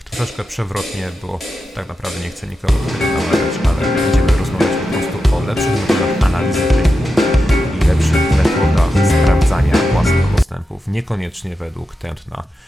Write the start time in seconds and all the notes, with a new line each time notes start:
0.12 closed hi-hat
0.76 closed hi-hat
1.41 closed hi-hat
2.05 closed hi-hat
2.68 kick, closed hi-hat
2.87 snare
3.00 C#4 G4 C#5, closed hi-hat
3.17 snare, closed hi-hat
3.31 C#4 G4 C5, snare, closed hi-hat
3.64 muted clean electric guitar stroke, kick, closed hi-hat
3.80 C#4 G4 C5, snare
3.94 C#4 G4 C5, closed hi-hat
4.14 kick, closed hi-hat
4.27 muted clean electric guitar stroke, kick, snare, closed hi-hat
4.45 muted clean electric guitar stroke
4.59 C#4 G4 C5, snare, closed hi-hat
4.76 muted clean electric guitar stroke
4.92 C#4 G4 C#5, closed hi-hat
5.09 muted clean electric guitar stroke
5.25 kick, closed hi-hat
5.56 C#4 G4 C#5, closed hi-hat
5.73 snare, closed hi-hat
5.89 C#4 G4 C5, snare, closed hi-hat
6.21 muted clean electric guitar stroke, kick, closed hi-hat
6.39 C#4 G4 C5
6.54 C#4 G4 C5, closed hi-hat
6.70 kick, snare
6.84 muted clean electric guitar stroke, kick, closed hi-hat
7.03 muted clean electric guitar stroke, snare
7.17 C#4 G4 C5, snare, closed hi-hat
7.34 muted clean electric guitar stroke, kick
7.49 C#4 G4 C#5, kick, snare, closed hi-hat
7.66 muted clean electric guitar stroke
7.81 D#2, kick, closed hi-hat
8.00 snare
8.13 C#4 G4 C#5, closed hi-hat
8.29 C#2, snare, closed hi-hat
8.45 C#4 G4 C5, snare, closed hi-hat
8.63 D#2
8.77 muted clean electric guitar stroke, kick, closed hi-hat
8.95 G2 C#4 G4 C5, snare
9.10 D#2 C#4 G4 C5, closed hi-hat
9.27 kick
9.41 muted clean electric guitar stroke, kick, snare, closed hi-hat
9.59 C#2, muted clean electric guitar stroke
9.72 C#4 G4 C5, snare, closed hi-hat
9.91 A#1, muted clean electric guitar stroke
10.05 F1 C#4 G4 C#5, closed hi-hat
10.22 G1, muted clean electric guitar stroke
10.37 G#1, kick, closed hi-hat